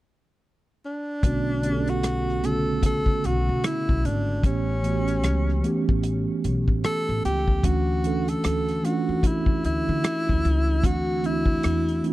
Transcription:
0.85 1.91 D4 medium
1.23 3.04 B1 medium
1.23 1.58 D3 medium
1.23 1.59 A3 medium
1.23 1.59 B3 medium
1.23 1.60 C#4 medium
1.23 1.60 F#4 medium
1.23 kick loud
1.23 closed hi-hat medium
1.62 2.34 D3 medium
1.62 2.34 A3 medium
1.62 2.35 B3 medium
1.62 2.35 C#4 medium
1.62 1.72 G4 soft
1.62 closed hi-hat medium
1.73 2.39 A4 medium
1.88 2.47 F#4 medium
1.88 closed hi-hat soft
2.03 cross-stick medium
2.03 closed hi-hat medium
2.29 cross-stick soft
2.42 2.51 C#3 medium
2.42 3.85 A3 medium
2.42 3.85 B3 medium
2.42 3.86 C#4 medium
2.42 3.86 F#4 medium
2.42 2.84 A4 medium
2.42 cross-stick soft
2.42 closed hi-hat medium
2.49 3.88 D3 medium
2.83 3.27 A4 medium
2.83 kick medium
2.83 closed hi-hat medium
3.06 kick medium
3.24 3.45 B1 medium
3.24 3.67 F#4 medium
3.24 closed hi-hat medium
3.49 3.62 B2 medium
3.64 4.07 E4 medium
3.64 cross-stick loud
3.64 closed hi-hat medium
3.89 4.03 B1 medium
3.89 kick medium
4.05 4.40 G#1 medium
4.05 4.44 D4 medium
4.05 closed hi-hat medium
4.42 5.25 A1 medium
4.42 4.78 E3 medium
4.42 4.79 A3 medium
4.42 4.79 B3 soft
4.42 4.80 C#4 medium
4.42 6.00 C#4 medium
4.42 4.80 G4 medium
4.42 kick loud
4.42 closed hi-hat medium
4.83 5.54 E3 medium
4.83 5.55 A3 medium
4.83 5.55 B3 medium
4.83 5.56 C#4 medium
4.83 closed hi-hat medium
4.87 4.93 F#4 medium
4.93 5.59 G4 medium
5.08 closed hi-hat soft
5.24 5.59 C#2 medium
5.24 cross-stick medium
5.24 closed hi-hat medium
5.49 cross-stick soft
5.62 7.04 E3 medium
5.62 7.05 A3 medium
5.62 7.05 B3 medium
5.62 7.06 C#4 medium
5.62 closed hi-hat soft
5.67 7.07 G4 medium
5.89 6.24 A1 medium
5.89 kick medium
6.03 closed hi-hat medium
6.44 6.65 B1 medium
6.44 closed hi-hat medium
6.68 6.82 A2 medium
6.68 kick medium
6.84 7.22 A4 loud
6.84 cross-stick loud
6.84 closed hi-hat medium
7.09 7.22 A1 medium
7.25 7.60 C#2 medium
7.25 7.67 G4 medium
7.25 closed hi-hat medium
7.48 kick medium
7.63 8.35 D2 medium
7.63 7.99 E3 medium
7.63 7.99 A3 medium
7.63 8.00 C#4 medium
7.63 8.00 D4 medium
7.63 8.30 F#4 medium
7.63 8.00 F#4 medium
7.63 kick medium
7.63 closed hi-hat medium
8.03 8.74 E3 medium
8.03 8.75 A3 medium
8.03 8.75 C#4 medium
8.03 8.76 D4 medium
8.03 8.76 A4 medium
8.03 closed hi-hat medium
8.28 8.87 A4 medium
8.28 closed hi-hat medium
8.44 8.80 D2 medium
8.44 cross-stick medium
8.44 closed hi-hat medium
8.69 cross-stick soft
8.69 closed hi-hat soft
8.83 10.25 E3 medium
8.83 10.25 A3 medium
8.83 10.25 C#4 medium
8.83 10.26 D4 medium
8.83 9.28 F#4 medium
8.83 cross-stick soft
8.83 closed hi-hat medium
8.87 8.93 F4 medium
8.93 10.30 F#4 medium
9.09 9.44 E2 medium
9.23 9.65 E4 medium
9.23 kick medium
9.23 closed hi-hat medium
9.46 kick medium
9.64 9.85 D2 medium
9.64 10.87 E4 medium
9.64 closed hi-hat medium
9.89 10.02 D3 medium
10.04 cross-stick loud
10.04 closed hi-hat medium
10.29 10.43 D2 medium
10.29 kick medium
10.45 10.80 C#2 medium
10.45 closed hi-hat medium
10.83 11.55 D2 medium
10.83 11.18 E3 medium
10.83 11.19 A3 medium
10.83 11.19 C4 medium
10.83 11.20 D4 medium
10.83 11.27 F#4 loud
10.83 11.20 F#4 medium
10.83 kick loud
10.83 closed hi-hat medium
11.22 11.94 E3 medium
11.22 11.94 A3 medium
11.22 11.95 C4 medium
11.22 11.95 D4 medium
11.22 12.12 E4 medium
11.22 11.33 E4 medium
11.22 closed hi-hat medium
11.33 11.99 F#4 medium
11.46 kick medium
11.63 12.00 E2 medium
11.63 cross-stick medium
11.63 closed hi-hat medium
11.88 closed hi-hat soft
12.03 12.12 E3 medium
12.03 12.12 A3 medium
12.03 12.12 C4 medium
12.03 12.12 D4 medium
12.03 12.12 F4 medium
12.03 closed hi-hat soft

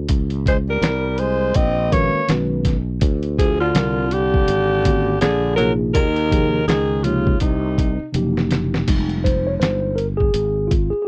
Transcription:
0.08 0.79 C#2 medium
0.08 kick loud
0.08 closed hi-hat medium
0.30 closed hi-hat soft
0.46 0.57 G#3 medium
0.46 0.58 C5 medium
0.46 kick medium
0.46 closed hi-hat medium
0.69 1.21 G3 medium
0.69 1.21 A#4 medium
0.82 1.52 C2 medium
0.82 snare loud
0.82 closed hi-hat medium
1.18 1.57 G#3 medium
1.18 1.58 C5 medium
1.18 closed hi-hat medium
1.54 2.12 A#1 medium
1.54 1.94 C4 medium
1.54 1.94 D#5 loud
1.54 kick medium
1.54 closed hi-hat medium
1.90 2.19 D#3 medium
1.90 2.20 G#3 medium
1.90 2.29 A#3 medium
1.90 2.20 C#4 medium
1.90 2.20 F#4 medium
1.90 2.21 B4 medium
1.90 2.29 C#5 medium
1.90 kick medium
1.90 closed hi-hat medium
2.14 muted fretless electric bass stroke soft
2.27 2.99 B1 medium
2.27 2.74 D#3 medium
2.27 2.74 G#3 medium
2.27 2.74 C#4 medium
2.27 2.75 F#4 medium
2.27 2.75 B4 medium
2.27 snare medium
2.27 closed hi-hat medium
2.65 kick medium
2.65 snare soft
2.65 closed hi-hat medium
3.01 3.72 D2 loud
3.01 kick medium
3.01 closed hi-hat medium
3.23 closed hi-hat soft
3.38 3.59 F3 medium
3.38 3.59 G#4 medium
3.38 kick medium
3.38 closed hi-hat medium
3.60 4.12 D3 medium
3.60 4.15 F4 medium
3.74 4.45 C2 medium
3.74 4.03 D3 medium
3.74 4.03 G3 medium
3.74 4.03 C4 medium
3.74 4.04 F4 medium
3.74 4.04 A#4 medium
3.74 snare loud
3.74 closed hi-hat medium
4.11 5.20 D3 medium
4.11 5.21 G4 loud
4.11 closed hi-hat medium
4.34 kick medium
4.48 5.18 G#1 medium
4.48 closed hi-hat medium
4.84 5.12 D3 medium
4.84 5.13 G#3 medium
4.84 5.13 A#3 medium
4.84 5.13 C#4 medium
4.84 5.14 F#4 medium
4.84 kick medium
4.84 closed hi-hat medium
5.21 5.92 A#1 medium
5.21 5.56 D3 medium
5.21 5.56 G#4 medium
5.21 snare loud
5.21 closed hi-hat medium
5.56 6.03 C3 medium
5.56 5.73 F#3 medium
5.56 6.04 A#3 medium
5.56 6.05 D#4 medium
5.56 6.04 F4 medium
5.56 5.72 A#4 loud
5.56 closed hi-hat medium
5.61 6.05 G#4 medium
5.94 6.65 D#2 loud
5.94 6.64 D#3 medium
5.94 6.64 A#4 loud
5.94 kick loud
5.94 closed hi-hat medium
6.16 closed hi-hat soft
6.29 6.58 C3 medium
6.29 6.59 F3 medium
6.29 6.59 A#3 medium
6.29 6.60 D#4 medium
6.29 6.60 G#4 medium
6.29 kick medium
6.29 closed hi-hat medium
6.67 7.38 C#2 medium
6.67 7.06 D#3 medium
6.67 7.05 G#4 medium
6.67 snare loud
6.67 closed hi-hat medium
7.04 7.32 C3 medium
7.04 7.41 C#3 medium
7.04 7.32 F3 medium
7.04 7.33 A#3 medium
7.04 7.33 D#4 medium
7.04 7.40 F4 medium
7.04 7.34 G4 medium
7.04 closed hi-hat medium
7.27 kick medium
7.40 7.97 C2 medium
7.40 8.11 C3 medium
7.40 8.10 D#4 medium
7.40 kick medium
7.40 closed hi-hat medium
7.78 kick medium
7.78 closed hi-hat medium
7.99 muted fretless electric bass stroke soft
8.13 8.84 F#1 medium
8.13 8.87 C3 medium
8.13 8.87 F3 medium
8.13 8.88 A#3 medium
8.13 8.87 D#4 medium
8.13 8.88 G4 medium
8.13 closed hi-hat medium
8.37 snare medium
8.51 snare medium
8.51 closed hi-hat medium
8.74 snare medium
8.88 9.58 F1 loud
8.88 9.94 G3 medium
8.88 9.94 G#3 soft
8.88 9.94 D#4 medium
8.88 kick loud
8.88 closed hi-hat medium
8.88 crash medium
9.09 closed hi-hat soft
9.24 9.47 C5 loud
9.24 kick medium
9.24 closed hi-hat medium
9.47 9.53 C#5 medium
9.60 10.30 G1 medium
9.60 9.98 C5 medium
9.60 snare loud
9.60 closed hi-hat medium
9.96 10.06 A#4 medium
9.96 closed hi-hat medium
10.17 10.71 G#4 loud
10.17 kick medium
10.34 10.90 G#1 medium
10.34 closed hi-hat medium
10.68 10.92 F4 medium
10.68 kick loud
10.68 closed hi-hat medium
10.90 11.01 G#4 medium
10.90 muted fretless electric bass stroke soft
11.02 11.07 G#4 medium

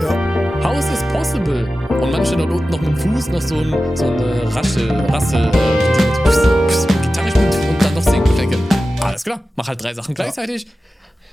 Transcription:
0.06 0.47 F2 loud
0.06 1.87 F3 medium
0.06 1.87 A#3 medium
0.06 0.27 A#3 medium
0.06 0.53 A#3 medium
0.06 1.87 D4 medium
0.06 0.53 D4 medium
0.06 0.27 F4 medium
0.06 0.15 F#4 medium
0.06 0.50 G4 medium
0.06 0.27 G4 medium
0.06 0.27 D5 medium
0.14 1.89 G4 medium
0.35 0.94 A#3 medium
0.35 0.94 F4 medium
0.35 0.94 G4 medium
0.35 0.94 D5 medium
0.52 0.93 D2 medium
0.52 1.68 A#3 medium
0.52 1.68 D4 medium
0.52 1.66 G4 medium
0.99 1.38 C2 medium
1.45 1.84 B1 medium
1.90 2.29 C2 medium
1.90 2.59 C3 medium
1.90 3.69 E3 medium
1.90 2.08 A#3 medium
1.90 3.69 A#3 medium
1.90 3.69 C4 medium
1.90 2.08 E4 medium
1.90 2.08 G4 medium
1.90 3.69 G4 medium
1.90 2.09 C5 medium
2.17 2.76 A#3 medium
2.17 2.76 E4 medium
2.17 2.76 G4 medium
2.17 2.76 D5 medium
2.36 2.75 E2 medium
2.81 3.20 D2 medium
3.27 3.50 C2 medium
3.53 3.70 A#1 medium
3.72 4.11 F1 medium
3.72 3.90 A3 medium
3.72 5.51 A3 medium
3.72 5.51 C4 medium
3.72 3.90 D#4 medium
3.72 5.51 D#4 medium
3.72 3.91 F4 medium
3.72 5.51 F4 medium
3.72 3.91 C5 medium
3.98 4.58 A3 medium
3.98 4.58 D#4 medium
3.98 4.58 F4 medium
3.98 4.58 D5 medium
4.18 4.56 A1 medium
4.63 5.02 C2 medium
4.63 snare medium
4.77 snare soft
4.90 5.08 F5 medium
4.90 high tom medium
4.99 high tom medium
5.08 5.47 D2 medium
5.08 5.34 G5 medium
5.08 mid tom medium
5.22 mid tom medium
5.35 5.78 F5 medium
5.35 floor tom medium
5.44 floor tom medium
5.53 5.76 D#2 loud
5.53 6.22 D#3 medium
5.53 6.00 G3 medium
5.53 6.00 A#3 medium
5.53 6.00 D4 medium
5.53 6.00 D#4 medium
5.53 6.25 G4 medium
5.53 6.01 A#4 medium
5.53 6.22 C5 loud
5.53 kick loud
5.53 crash medium
5.53 tambourine medium
5.80 5.96 F2 medium
5.80 ride medium
5.80 tambourine medium
5.99 6.38 D2 medium
5.99 snare medium
5.99 clap loud
5.99 ride medium
5.99 tambourine loud
6.24 6.32 G3 medium
6.24 6.32 A#3 medium
6.24 7.12 C#4 medium
6.24 6.32 D4 medium
6.24 6.32 D#4 medium
6.24 6.91 G4 medium
6.24 6.32 A4 medium
6.24 6.87 A#4 loud
6.24 kick loud
6.24 ride medium
6.24 tambourine medium
6.34 6.43 G3 medium
6.34 6.43 A#3 medium
6.34 6.45 D4 medium
6.34 6.45 D#4 medium
6.34 6.45 A#4 medium
6.44 6.83 E2 loud
6.44 7.12 E3 medium
6.44 7.20 G3 medium
6.44 7.20 A#3 medium
6.44 7.20 C#4 medium
6.44 7.20 E4 medium
6.44 6.51 A4 medium
6.44 kick loud
6.44 ride medium
6.44 tambourine medium
6.51 7.23 A#4 medium
6.71 snare soft
6.71 ride medium
6.71 tambourine medium
6.90 7.29 E2 medium
6.90 7.18 G4 medium
6.90 snare loud
6.90 clap loud
6.90 ride medium
6.90 tambourine medium
7.16 8.03 A#3 medium
7.16 8.03 D4 medium
7.16 8.04 G4 medium
7.16 ride medium
7.16 tambourine medium
7.35 7.58 F1 loud
7.35 7.81 G3 medium
7.35 7.81 A#3 medium
7.35 7.81 D4 medium
7.35 7.81 F4 medium
7.35 7.81 A#4 medium
7.35 kick loud
7.35 ride medium
7.35 tambourine medium
7.61 7.77 D2 loud
7.61 ride medium
7.61 tambourine medium
7.80 8.19 F2 medium
7.80 snare loud
7.80 clap loud
7.80 ride medium
7.80 tambourine loud
8.06 8.13 G3 loud
8.06 8.13 A#3 medium
8.06 8.13 D4 medium
8.06 8.13 F4 medium
8.06 8.13 A#4 loud
8.06 kick medium
8.06 ride medium
8.06 tambourine medium
8.15 8.75 G3 loud
8.15 8.76 A#3 medium
8.15 8.20 C4 medium
8.15 8.76 F4 medium
8.15 8.76 A4 loud
8.21 8.78 D4 medium
8.26 8.64 F2 loud
8.26 kick loud
8.26 ride medium
8.26 tambourine medium
8.53 snare soft
8.53 ride medium
8.53 tambourine medium
8.71 9.09 B1 loud
8.71 8.96 G5 medium
8.71 snare loud
8.71 clap loud
8.71 ride medium
8.71 tambourine loud
8.97 9.14 D5 medium
8.97 ride medium
8.97 tambourine soft
9.07 snare soft

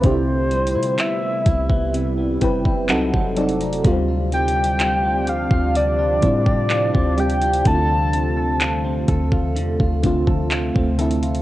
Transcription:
0.00 0.77 C2 loud
0.00 1.33 C3 medium
0.00 1.93 C3 medium
0.00 11.42 C3 medium
0.00 2.86 G3 medium
0.00 0.98 C4 medium
0.00 1.34 C4 medium
0.00 2.86 E4 medium
0.00 0.13 F4 medium
0.00 0.13 A4 medium
0.00 kick loud
0.00 closed hi-hat medium
0.05 0.11 D4 medium
0.05 1.35 G4 medium
0.05 1.01 C5 loud
0.11 1.38 E4 medium
0.51 1.21 G3 medium
0.51 closed hi-hat soft
0.67 closed hi-hat medium
0.75 0.98 C3 loud
0.75 1.45 E4 medium
0.83 closed hi-hat medium
0.99 1.69 B3 medium
0.99 1.94 E5 medium
0.99 clap loud
0.99 closed hi-hat medium
1.22 2.40 G3 medium
1.46 2.38 C2 loud
1.46 2.64 E4 medium
1.46 kick loud
1.46 closed hi-hat medium
1.70 2.17 B3 medium
1.70 kick loud
1.94 2.99 C3 medium
1.94 closed hi-hat medium
2.18 2.99 B3 medium
2.41 2.91 F#1 loud
2.41 2.89 C3 medium
2.41 2.89 G3 medium
2.41 2.88 C4 medium
2.41 2.90 E4 medium
2.41 2.91 B4 loud
2.41 2.86 G5 medium
2.41 kick medium
2.41 closed hi-hat medium
2.65 2.99 E4 medium
2.65 kick loud
2.88 3.12 C2 loud
2.88 3.27 F#3 medium
2.88 3.94 F#3 medium
2.88 3.28 C4 medium
2.88 3.28 D#4 medium
2.88 3.29 A4 loud
2.88 3.34 F#5 medium
2.88 clap loud
2.88 closed hi-hat medium
3.13 3.63 F#1 loud
3.13 4.32 C4 medium
3.13 kick medium
3.36 3.69 F#3 medium
3.36 3.70 C4 medium
3.36 3.70 D#4 medium
3.36 3.94 A4 medium
3.36 3.71 A4 medium
3.36 3.82 D5 medium
3.36 closed hi-hat soft
3.36 open hi-hat medium
3.49 closed hi-hat soft
3.61 3.84 F1 loud
3.61 3.94 D#4 medium
3.61 closed hi-hat medium
3.73 closed hi-hat medium
3.84 5.47 D2 loud
3.84 5.75 D3 medium
3.84 11.42 F3 medium
3.84 5.14 G3 medium
3.84 7.62 G3 medium
3.84 3.91 B3 medium
3.84 9.52 D4 medium
3.84 5.16 F4 loud
3.84 kick loud
3.84 closed hi-hat medium
3.92 5.18 C4 medium
4.08 4.79 F4 medium
4.32 5.03 C4 medium
4.32 5.30 G5 loud
4.32 closed hi-hat soft
4.48 closed hi-hat medium
4.56 5.26 G4 medium
4.64 closed hi-hat medium
4.80 5.51 F4 medium
4.80 clap loud
4.80 closed hi-hat medium
5.04 6.22 C4 medium
5.27 6.45 G4 medium
5.27 5.76 F5 medium
5.27 closed hi-hat medium
5.51 6.20 D2 medium
5.51 5.98 F4 medium
5.51 kick loud
5.75 7.65 D3 medium
5.75 7.21 D5 loud
5.75 closed hi-hat medium
5.99 6.70 F4 medium
6.22 6.91 A2 loud
6.22 6.87 G3 medium
6.22 6.93 C4 medium
6.22 6.88 C4 medium
6.22 6.89 E4 medium
6.22 kick medium
6.22 closed hi-hat medium
6.46 7.16 G4 medium
6.46 kick loud
6.70 7.41 F4 medium
6.70 clap loud
6.70 closed hi-hat medium
6.94 7.63 D2 loud
6.94 8.13 C4 medium
6.94 kick medium
7.17 7.50 G3 medium
7.17 7.51 C4 medium
7.17 7.75 G4 medium
7.17 7.52 G4 medium
7.17 7.66 G5 loud
7.17 closed hi-hat soft
7.30 closed hi-hat medium
7.42 7.89 F4 medium
7.42 closed hi-hat medium
7.53 closed hi-hat medium
7.65 9.04 D2 loud
7.65 8.95 D3 medium
7.65 9.55 D3 medium
7.65 11.42 A3 medium
7.65 8.96 A3 medium
7.65 8.96 C4 medium
7.65 7.73 E4 medium
7.65 9.05 A5 loud
7.65 kick loud
7.65 closed hi-hat medium
7.75 9.00 F4 medium
7.89 8.60 F4 medium
8.13 8.84 C4 medium
8.13 closed hi-hat medium
8.37 9.08 A4 medium
8.61 9.32 F4 medium
8.61 clap loud
8.61 closed hi-hat medium
8.85 10.03 C4 medium
9.08 9.58 D2 loud
9.08 10.27 A4 medium
9.08 kick medium
9.08 closed hi-hat medium
9.32 9.79 F4 medium
9.32 kick loud
9.56 9.79 E2 loud
9.56 11.42 D3 medium
9.56 11.42 E5 medium
9.56 closed hi-hat medium
9.80 10.71 D2 loud
9.80 10.51 F4 medium
9.80 kick medium
10.03 10.68 D3 medium
10.03 10.69 A3 medium
10.03 10.74 C4 medium
10.03 10.69 C4 medium
10.03 10.70 F4 loud
10.03 kick medium
10.03 closed hi-hat medium
10.27 10.98 A4 medium
10.27 kick loud
10.51 11.22 F4 medium
10.51 clap loud
10.51 closed hi-hat medium
10.75 11.42 D2 loud
10.75 11.42 C4 medium
10.75 kick medium
10.98 11.31 D3 medium
10.98 11.31 A3 medium
10.98 11.32 C4 medium
10.98 11.33 E4 medium
10.98 11.42 A4 medium
10.98 closed hi-hat medium
10.98 open hi-hat medium
11.11 closed hi-hat medium
11.23 11.42 F4 medium
11.23 closed hi-hat medium
11.35 closed hi-hat medium

